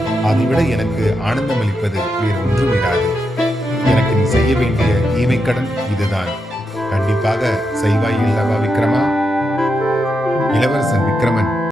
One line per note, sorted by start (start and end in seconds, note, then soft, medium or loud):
0.00 0.35 E3 soft
0.00 0.49 C4 soft
0.00 0.45 E4 soft
0.00 0.77 E4 medium
0.00 0.53 A4 soft
0.00 0.54 C5 soft
0.05 0.28 A2 soft
0.05 0.14 C5 soft
0.05 0.13 E5 soft
0.05 0.13 A5 soft
0.30 0.54 C3 soft
0.37 0.95 E3 soft
0.41 0.98 B3 soft
0.46 0.92 E4 soft
0.51 0.92 E1 soft
0.51 0.77 B2 soft
0.51 1.02 G#4 soft
0.51 0.61 B4 soft
0.51 0.61 E5 soft
0.51 0.62 G#5 soft
0.79 1.01 A2 soft
0.84 2.38 A2 soft
0.89 2.41 C4 soft
0.94 2.35 E4 soft
0.98 1.40 A1 soft
0.98 1.40 A2 soft
0.98 2.45 A4 soft
0.98 1.10 A4 medium
1.26 1.49 C5 medium
1.49 1.58 B4 medium
1.49 1.57 C5 soft
1.49 1.57 E5 soft
1.49 1.57 A5 soft
1.74 1.82 A4 medium
1.96 2.21 F4 medium
1.96 2.05 C5 soft
1.96 2.05 E5 soft
1.96 2.04 A5 soft
2.22 2.46 E4 medium
2.27 3.79 B2 soft
2.32 3.81 B3 soft
2.36 3.76 E4 soft
2.40 3.85 D5 soft
2.45 2.83 B1 medium
2.45 2.83 B2 medium
2.45 2.68 G#4 medium
2.69 2.92 B4 medium
2.92 3.15 A4 medium
2.92 3.00 D5 soft
2.92 3.00 E5 soft
2.92 3.01 E5 soft
3.15 3.23 G#4 medium
3.37 3.45 E4 medium
3.37 3.48 D5 soft
3.37 3.47 E5 soft
3.37 3.48 E5 soft
3.62 3.85 D4 medium
3.69 4.26 C3 soft
3.73 4.28 A3 soft
3.77 4.30 E4 soft
3.82 4.23 C3 medium
3.82 4.08 E4 medium
3.82 4.33 C5 soft
3.82 3.93 C5 soft
3.82 3.94 E5 soft
3.82 3.93 A5 soft
3.86 4.23 C2 medium
4.07 4.32 A4 medium
4.15 4.73 D3 soft
4.19 5.24 B3 soft
4.24 4.71 D4 soft
4.29 4.70 D2 medium
4.29 4.55 G4 medium
4.29 4.75 B4 soft
4.29 4.40 B4 soft
4.33 4.70 D2 medium
4.33 4.41 D5 soft
4.33 4.41 F5 soft
4.55 4.63 F4 medium
4.63 5.22 E3 soft
4.67 5.24 G#3 soft
4.72 5.27 D4 soft
4.76 5.18 E2 soft
4.76 4.88 E4 medium
4.76 5.29 B4 soft
4.76 4.87 B4 soft
4.76 4.86 D5 soft
4.80 5.19 E1 medium
4.80 4.88 G#5 soft
5.04 5.12 D4 medium
5.11 6.56 A2 soft
5.16 6.60 A3 soft
5.16 8.14 C4 soft
5.24 6.69 C5 soft
5.29 5.68 A1 soft
5.29 5.68 A2 soft
5.29 6.24 C4 medium
5.77 5.85 C5 soft
5.77 5.85 E5 soft
5.77 5.85 A5 soft
6.02 6.10 C6 soft
6.26 6.34 C5 soft
6.26 6.34 E5 soft
6.26 6.35 B5 soft
6.51 6.59 A5 soft
6.57 8.10 A2 soft
6.62 8.12 A3 soft
6.66 8.14 E4 soft
6.70 8.19 A3 soft
6.70 7.00 E4 medium
6.70 8.16 C5 soft
6.75 8.18 C5 soft
6.75 8.13 E5 soft
6.99 7.24 G4 medium
7.22 7.45 F4 medium
7.45 7.56 E4 medium
7.71 7.96 D4 medium
7.94 8.17 C4 medium
8.00 9.50 G2 soft
8.04 9.53 B3 soft
8.04 9.48 G4 soft
8.13 9.57 G3 soft
8.13 9.57 B4 soft
8.13 9.57 D5 soft
8.13 10.53 G5 soft
8.18 8.28 B3 medium
8.43 8.53 B3 medium
8.55 8.65 C4 medium
8.67 9.57 D4 medium
9.40 10.45 C3 soft
9.44 11.71 C4 soft
9.49 10.49 G4 soft
9.53 10.47 C5 soft
9.57 10.53 C3 medium
9.57 9.68 E4 medium
9.57 11.71 C5 medium
9.80 10.06 A4 medium
10.04 10.28 G4 medium
10.26 10.38 F4 medium
10.34 10.93 D3 soft
10.39 10.86 A3 soft
10.39 10.48 E4 medium
10.44 10.97 F4 soft
10.48 10.99 D3 soft
10.48 10.60 D4 medium
10.48 10.94 C5 soft
10.48 11.00 F5 soft
10.74 10.85 C4 medium
10.82 11.71 E3 soft
10.87 11.71 A3 soft
10.91 11.71 E4 soft
10.96 11.71 E3 soft
10.96 11.71 E4 medium
10.96 11.71 C5 soft
10.96 11.42 A5 soft
11.46 11.52 A5 soft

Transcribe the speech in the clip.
அதைவிட எனக்கு ஆனந்தமளிப்பது வேறு ஒன்றும் இராது. எனக்கு நீ செய்ய வேண்டிய ஈமைக்கடன் இதுதான். கண்டிப்பாக செய்வாய் இல்லவா விக்ரமா? இளவரசன் விக்ரமன்